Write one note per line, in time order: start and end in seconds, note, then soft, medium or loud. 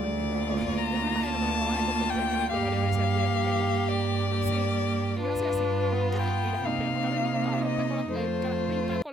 0.00 1.05 D2 medium
0.00 0.79 D5 medium
0.32 1.61 A#3 soft
0.32 1.62 F4 soft
0.78 1.24 A#5 medium
1.19 2.36 D2 medium
1.19 2.12 A5 medium
1.64 2.50 A#3 soft
1.64 2.50 F4 soft
2.10 2.52 G5 medium
2.52 3.71 G2 medium
2.52 2.96 A#3 soft
2.52 2.96 G4 soft
2.52 3.90 F5 medium
2.97 4.29 A#3 soft
2.97 4.29 G4 soft
3.87 5.06 G2 medium
3.87 5.22 D5 medium
4.31 5.20 A#3 soft
4.31 5.20 G4 soft
5.22 6.60 G2 soft
5.22 5.95 D4 soft
5.22 6.67 F4 soft
5.22 6.20 B4 medium
5.93 6.68 B3 soft
6.19 6.66 G5 soft
6.65 8.12 C3 soft
6.65 8.13 A#3 soft
6.65 8.17 D#4 soft
6.65 7.63 F5 soft
7.66 8.14 D#5 medium
8.14 9.02 F2 soft
8.14 9.02 A3 soft
8.14 9.02 F4 soft
8.14 9.02 C5 soft